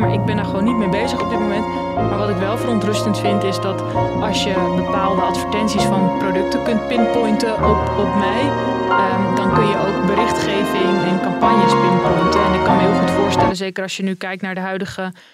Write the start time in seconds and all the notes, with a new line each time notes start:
0.01 A#1 A#2 F3 C#4 F4 C#5 F5 A#5
0.25 F2
0.48 C#4
0.68 C#4 F4 F5 C6
0.85 A#5
0.91 F2
1.00 G#5
1.13 C#4
1.18 C6
1.33 F3 C#4 F4 C#5 F5 A#5
1.55 F2
1.75 C#4
1.96 A1 A2 F3 C4 F4 A4 C5 D#5 F5 C6
2.18 A2
2.29 C#5
2.39 D#4
2.60 C4 F4 D#5
2.82 A2
2.91 C5 D#5
3.03 D#4
3.23 F3 C4 F4 A4 C5 D#5 F5 C6
3.47 A2
3.71 D#4
3.92 A#1 A#2 F3 C#4 F4 C#5 A#5
3.96 C#5 F5
4.15 F2
4.26 F5
4.35 C#4
4.55 A#3 F4 C#5 D#5 C6
4.76 F2
4.87 C#6
4.96 C#4
5.04 C6
5.15 F3 A#3 F4 C#5 F5 A#5
5.35 F2
5.48 C5
5.56 C#4
5.77 C#2 F3 A#3 F4 A#4 C#5 F5 A#5
5.97 C#3
6.07 C#5
6.16 C#4
6.35 A#3 F4 C#5
6.52 C#3 C#5
6.66 D#5
6.74 C#4
6.95 F3 A#3 F4 A#4 C#5 D#5 F5 A#5
7.16 C#3
7.27 C#5
7.38 C#4
7.59 D#2 F#3 A#3 F#4 C5 A#5
7.63 C5 D#5 F#5 C6
7.81 A#2
7.93 D#5
8.02 C4
8.21 A#3 F#4 C5
8.42 A#2
8.65 C4
8.88 A#3 F#4 A#4 C5 A#5 C6 F6
9.11 A#2
9.31 C4
9.51 D#2 F3 A3 F4 C5 A5 D#6
9.55 A5 C6
9.74 D#3
9.95 C4
10.16 F3 A3 F4 C5 D#5 F5 A5 C6
10.37 D#3
10.58 C4
10.79 A3 F4 F5
11.00 D#3
11.12 C5
11.21 C4
11.41 C#2 F3 A#3 F4 A#4 C#5 F5 A#5 C#6
11.58 A#5
11.62 A#3
11.72 C6
11.84 F4
12.03 D#2 F#3 A#3 D#4 F#4 A#4 D#5 F#5 A#5
12.20 C#6
12.26 A#3
12.36 C6
12.46 D#4 F#4
12.53 A#5
12.68 F1 F2 F#3 D#4 F#4 C5 D#5 F5 F#5 A5 C6
12.92 C4
13.05 D#5
13.15 D#4 F#4
13.37 A#1 A#2 F3 C#4 F4 C#5 F5 A5 C#6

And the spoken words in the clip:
Maar ik ben daar gewoon niet mee bezig op dit moment. Maar wat ik wel verontrustend vind, is dat als je bepaalde advertenties van producten kunt pinpointen op, op mij. Ehm, dan kun je ook berichtgeving en campagnes pinpointen. En ik kan me heel goed voorstellen, zeker als je nu kijkt naar de huidige